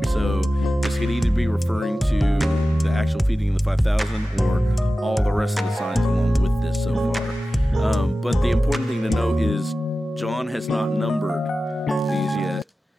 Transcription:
<<
  \new Staff \with { instrumentName = "FM electric piano" } { \time 4/4 \key des \major \tempo 4 = 76 << { r2 r16 <f' des''>16 ees''16 <aes' f''>8 r8. | r4. c''8 ees''16 <ges' ees''>16 <aes' f'' ges''>8 <bes' ges'' bes''>16 <c'' aes''>16 aes''8 | r1 | r4. des''8 ees''16 f''16 ges''8 a''16 aes''16 aes''8 | } \\ { <des aes f' c''>8. <des aes f' c''>8. r4. <ees bes g' des''>8. r16 | r4. <aes, aes ges' c''>4.~ <aes, aes ges' c''>16 r16 <bes, bes aes' c'' des''>8~ | <bes, bes aes' c'' des''>8 r16 <bes, bes aes' des''>8. r16 <bes, bes aes' bes'>8. <bes, bes aes' c'' des''>4 <ees bes ges' c'' des''>8~ | <ees bes ges' c'' des''>4~ <ees bes ges' c'' des''>16 r16 <ees bes ges' des''>4. <d a fis' cis''>8. r16 | } >> }
  \new Staff \with { instrumentName = "Fingered electric bass" } { \clef bass \time 4/4 \key des \major des,4. f,8. r16 des,16 des16 ees,4 | aes,,4. bes,,8. r16 aes,,16 aes,8 r16 bes,,8~ | bes,,4. des,8. r16 f,16 bes,16 r8 ees,8 | r1 | }
  \new DrumStaff \with { instrumentName = "Drums" } \drummode { \time 4/4 <hh bd>8 hh8 <hc hh>8 <hh bd>8 hh8 <hh bd>16 bd16 <hc hh>8 hh8 | <hh bd>8 hh16 bd16 <hc hh>8 hh8 hh8 <hh bd>8 <hc hh>8 hh8 | <hh bd>8 hh8 <hc hh>8 <hh bd>8 hh8 <hh bd>16 bd16 <hc hh>8 hh8 | r4 r4 r4 r4 | }
>>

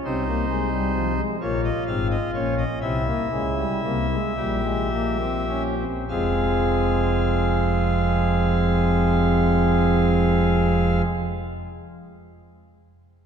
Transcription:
<<
  \new Staff \with { instrumentName = "Pipe organ" } { \time 12/8 \key f \minor \tempo 4. = 33 << { c''4. des''16 ees''16 f''16 ees''16 des''16 ees''16 e''2. | <f aes f''>1. | } \\ { ees'4. f'4. e'4. g'4. | aes'1. | } >> }
  \new Staff \with { instrumentName = "Pipe organ" } { \clef bass \time 12/8 \key f \minor << { c'16 bes16 aes16 g16 f16 aes16 bes8 c'8 des'8 c'16 bes16 aes16 g16 bes16 aes16 g16 aes16 bes16 c'16 des'16 c'16 | c'1. | } \\ { <c, c>4. <bes,, bes,>8 <aes,, aes,>8 <bes,, bes,>8 <c, c>8 <des, des>8 <c, c>8 <bes,, bes,>4. | <f,, f,>1. | } >> }
>>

